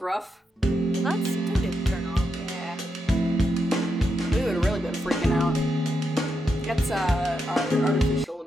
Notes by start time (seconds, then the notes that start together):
0.62 F3 A3 C4 G4, kick, hi-hat pedal, ride
0.94 hi-hat pedal, ride
1.10 ride
1.25 hi-hat pedal, ride
1.55 kick, hi-hat pedal, ride
1.72 ride
1.86 kick, hi-hat pedal, ride
2.17 kick, hi-hat pedal, ride
2.33 ride
2.48 hi-hat pedal, ride
2.79 hi-hat pedal, ride
2.95 ride
3.08 F3 A3 C4 E4, kick, hi-hat pedal, ride
3.40 kick, hi-hat pedal, ride
3.56 ride
3.71 snare, hi-hat pedal, ride
4.01 kick, hi-hat pedal, ride
4.18 snare, ride
4.32 kick, hi-hat pedal, ride
4.63 kick, hi-hat pedal, ride
4.94 hi-hat pedal, ride
5.11 snare
5.24 D#3 A#3 C4 G#4, kick, hi-hat pedal, ride
5.40 ride
5.55 hi-hat pedal, ride
5.86 hi-hat pedal, ride
6.02 ride
6.16 snare, hi-hat pedal, ride
6.47 kick, hi-hat pedal, ride
6.64 ride
6.78 kick, hi-hat pedal, ride
6.95 snare
7.08 kick, hi-hat pedal, ride
7.25 ride
7.39 hi-hat pedal, ride
7.56 snare
7.70 D#3 A#3 C4 G#4, hi-hat pedal, ride
7.87 ride
8.01 kick, hi-hat pedal, ride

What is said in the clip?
rough. I'm glad Sito didn't turn off. Yeah. We would have really been freaking out. That's uh our artificial